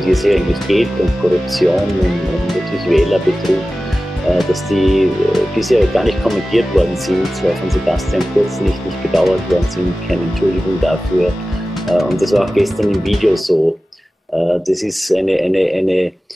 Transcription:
Already playing: C2 C3 G3 C4 E4 G4 B4 E5
0.13 C2 C3 G3 C4 E4, kick, ride
0.18 B4
0.36 C2 C4 E4, kick, ride
0.41 G3
0.49 kick
0.60 C2 C3 G3 C4 E4, snare, ride
0.65 C5
0.84 C2, ride
1.07 C2 C3 G3 C4, kick, ride
1.11 E4
1.31 C2 C3 C4 E4, ride
1.35 G3
1.54 C2 C3 G3, high tom
1.59 C4 E4
1.78 C2 E4, mid tom
1.82 G3 C4
1.89 floor tom
2.01 A1 A2 C#3 E4 A4 B4, kick, crash
2.05 E3 A3 C#4 E4 C#5
2.25 A1 E4, kick, ride
2.30 A3 C#4
2.38 kick
2.49 A1 E3 A3 C#4, snare, ride
2.53 E4 C#5 E5
2.73 A1, ride
2.89 B4 D5
2.97 A1 A2 E3 A3 C#4, kick, ride
3.02 E4
3.20 A1 E3 C#4 E4, ride
3.25 A2 A3 A4 C#5
3.33 snare
3.44 A1 A2 E3 A3 C#4, snare, ride
3.49 E4
3.68 F#1 C#4 E4 G4, ride
3.72 A3 B4
3.92 G1 G2 D3 G3 B3 D4 G4 A4 B4, kick, ride
4.16 G1 G3 B3 D4 A4 C#5, kick, ride
4.28 kick
4.40 G1 D3 G3 B3 D4 B4 D5, snare, ride
4.64 G1, ride
4.87 G1 G2 D3 G3 B3 D4, kick, ride
5.11 G1 G2 D3 B3 D4, ride
5.15 G3
5.34 G1 G2 D3 G3 B3 D4, snare, ride
5.58 B1 G3 B3 D4, ride
5.82 C2 C3 G3 C4 E4 G4 C5, kick, ride
5.86 E4
6.05 C2 C4 E4, kick, ride
6.10 G3
6.18 kick
6.29 C2 C3 G3 C4 C5 E5, snare, ride
6.33 E4
6.52 C2, ride
6.62 B4 D5
6.75 C2 C3 G3 C4 G4 C5, kick, ride
6.79 E4
6.99 C2 G3 C4 E4, ride
7.04 C3
7.11 F#4 A4, snare
7.23 C2 C3 G3 C4 E4, snare, ride
7.46 C2 G3 C4 E4 A4, ride
7.71 C2 C3 G3 C4 E4, kick, ride
7.95 C2 G3 C4 E4, kick, ride
8.08 kick
8.17 C2 C3 G3 C4, snare, ride
8.22 E4
8.42 C2, ride
8.66 C2 C3 G3 C4, kick, ride
8.71 E4
8.89 C2 G3 C4 E4, ride
8.95 C3
9.13 C2 C3 G3 C4 E4, snare
9.26 high tom
9.38 C2 G3 C4 E4, mid tom
9.50 floor tom
9.62 A1 A2 E3 C#4 E4 A4 B4, kick, crash
9.66 A3 E4
9.86 kick, crash
9.97 crash
10.09 kick, crash
10.21 crash
10.33 kick, crash
10.46 crash
10.57 kick, crash
10.69 crash
10.81 kick, crash
10.93 crash
11.05 kick, crash
11.17 crash
11.28 kick, crash
11.40 crash
11.52 kick, crash
11.65 crash
11.76 snare
11.88 snare
11.99 high tom
12.11 high tom
12.23 high tom
12.35 mid tom
12.47 mid tom
12.59 mid tom
12.70 mid tom
12.82 mid tom
12.94 floor tom
13.05 floor tom
13.13 A1 A2 E3 C#4 E4 A4 B4, kick, snare, crash
13.17 A3

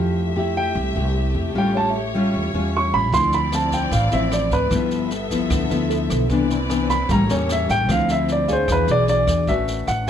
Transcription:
Already playing: F2 F3 A3 E4 G4 E5
0.36 A3 E4 G4 E5
0.57 G5
0.75 C2 C3
0.96 C2 A3 E4 G4
1.35 F2
1.55 A1 A2 G3 C#4 F4 C#5 G5
1.75 C#5 A5
1.90 E5
2.14 G3 C#4 F4
2.34 E2
2.54 E2 G3 C#4 F4
2.77 C#6
2.94 A1 B5
3.12 D2 D3 F3 C4 E4 D5 C6, kick, snare
3.32 B5, snare
3.52 F3 C4 E4 A5, cross-stick, snare
3.72 G5, kick, snare
3.91 A1 A2 F5, kick, snare
4.11 A1 F3 C4 E4 E5, snare
4.31 D5, cross-stick, snare
4.51 D2 B4, kick, snare
4.70 G1 G2 F3 B3 E4 A4 E5, kick, cross-stick, snare
4.91 snare
5.11 snare
5.30 F3 B3 E4, kick, snare
5.50 D2 D3, kick, cross-stick, snare
5.70 D2 F3 B3 E4, snare
5.90 A4, snare
6.10 B1, kick, cross-stick, snare
6.30 C2 C3 E3 B3 C4 D4 E4 B4 D5, kick, snare
6.50 snare
6.69 E3 B3 D4, cross-stick, snare
6.89 B5, kick, snare
7.09 A1 A2 G3 A#3 C#4 G4 A4 C#5 A#5, kick, snare
7.29 E2 G3 A#3 C#4 C#5, snare
7.49 E5, cross-stick, snare
7.69 A1 G5, kick, snare
7.89 D2 D3 F3 C4 E4 F5, kick, cross-stick, snare
8.09 E5, snare
8.28 D5, snare
8.48 D4 G#4 C#5 F5, kick, snare
8.53 C5
8.68 E2 E3 F#4 G#4, kick, cross-stick, snare
8.72 B4
8.88 B1 D4 G#4 D5, snare
9.08 D5, snare
9.27 E2, kick, cross-stick, snare
9.47 A1 A3 C#4 F#4 B4 E5, kick, snare
9.68 snare
9.87 A1 F#5, cross-stick, snare

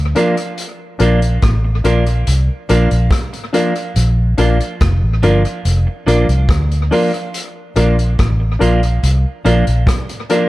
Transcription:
Already playing: D2
0.15 F3 A#3 D4 F4 A#4, closed hi-hat
0.37 muted clean electric guitar stroke, closed hi-hat
0.58 closed hi-hat
0.99 A#1 F3 A#3 D4 F4 A#4, closed hi-hat
1.22 closed hi-hat
1.42 A1, kick, cross-stick, closed hi-hat
1.65 muted clean electric guitar stroke
1.84 A#1 F3 A#3 D4 F4 A#4, closed hi-hat
2.06 closed hi-hat
2.27 C2, closed hi-hat
2.69 A#1 F3 A#3 D4 F4 A#4, closed hi-hat
2.91 A#1, closed hi-hat
3.11 kick, cross-stick, closed hi-hat
3.33 muted clean electric guitar stroke, closed hi-hat
3.53 F3 A#3 D4 F4 A#4, closed hi-hat
3.75 closed hi-hat
3.96 A#1, closed hi-hat
4.38 A#1 F3 A#3 D4 F4 A#4, closed hi-hat
4.60 closed hi-hat
4.80 F1, kick, cross-stick, closed hi-hat
5.02 A1
5.23 G1 F3 A#3 D4 F4 A#4, closed hi-hat
5.45 muted clean electric guitar stroke, closed hi-hat
5.65 F1, closed hi-hat
5.87 muted clean electric guitar stroke
6.06 A#1 F3 A#3 D4 F4 A#4, closed hi-hat
6.29 C2, closed hi-hat
6.49 kick, cross-stick, closed hi-hat
6.71 closed hi-hat
6.91 F3 A#3 D4 F4 A#4, open hi-hat
7.14 closed hi-hat
7.34 closed hi-hat
7.76 A#1 F3 A#3 D4 F4 A#4, closed hi-hat
7.99 closed hi-hat
8.19 A1, kick, cross-stick, closed hi-hat
8.40 muted clean electric guitar stroke
8.59 A#1 F3 A#3 D4 F4 A#4, closed hi-hat
8.83 closed hi-hat
9.03 C2, closed hi-hat
9.44 A#1 F3 A#3 D4 F4 A#4, closed hi-hat
9.67 A#1, closed hi-hat
9.87 kick, cross-stick, closed hi-hat
10.09 muted clean electric guitar stroke, closed hi-hat
10.29 F3 A#3 D4 F4 A#4, closed hi-hat

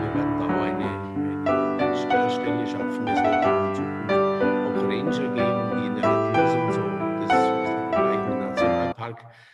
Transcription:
Already playing: D2 A2 F#4 A4 D5
0.14 D3
0.49 F#3
0.83 G2
1.15 D3
1.46 B3 G4 E5
1.79 D4 F#4 D5
2.10 B3 B4 F#5
2.46 D4
2.79 B3
3.07 G5
3.12 D4
3.17 F#5
3.24 E5
3.33 F#5
3.42 G2 G4 E5
3.78 D3
4.09 G3 G4 D5
4.40 B3 D4 B4
4.75 G3
5.07 B3
5.38 G3 G4 D5
5.71 B3
6.03 A2 G4 E5
6.34 E3 B4 G5
6.68 G3
7.00 E4
7.30 C4 A4 F#5
7.65 E4
7.93 G4 E5
7.97 G3
8.27 C4
8.57 F4 D5
8.61 F2

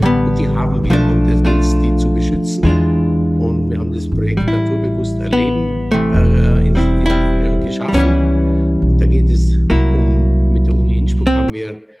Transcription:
Already playing: A1 D4 F#4
0.02 D3 G3 B3
0.84 B1
0.90 F3 A3 D4
1.45 A3 D4 F4
2.33 muted upright bass stroke
2.63 E2 E3 G#3 D4
2.69 F4
4.12 G#1
4.37 A1 G3
4.48 E4
5.33 B3
5.92 C3 E3 A3
6.14 E1
6.75 G3 C4 E4
7.06 G3 E4
7.11 C4
7.62 muted upright bass stroke
7.88 G3
7.93 C#2 E3 B3 C#4
7.97 G3 E4
8.82 B1
9.70 C2 F#3 A#3 E4
11.27 C4

